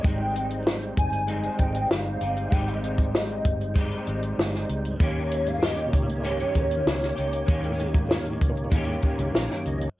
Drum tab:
HH |x-xx-xxxxxxx--xx|xxxx--xxxxxx--xx|x-xx-xxxxxxx-xxx|xxxx-xxxx-xx--xx|
SD |----o-------o---|----o-------oo--|----o-------oo--|----o-------oo--|
BD |o-----o---o-----|o--o--o-o-------|o-----o---o-----|o--o--o-o-o-----|